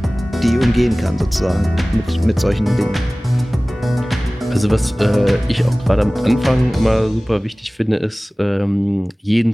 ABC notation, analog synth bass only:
X:1
M:4/4
L:1/16
Q:1/4=103
K:Bm
V:1 name="Analog synth bass" clef=bass
E,,,2 E,, E,, E,,,2 E,,2 E,,,2 E,,2 E,,,2 E,,2 | B,,,2 B,, B,, B,,,2 B,,2 B,,,2 B,,2 B,,,2 B,,2 | B,,,2 B,, B,, B,,,2 B,,2 B,,,2 B,,2 B,,,2 B,,,2 | z16 |]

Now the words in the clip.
die umgehen kann, sozusagen, mit, mit solchen Dingen. Also was äh, ich auch gerade am Anfang immer super wichtig finde, ist, ähm, jeden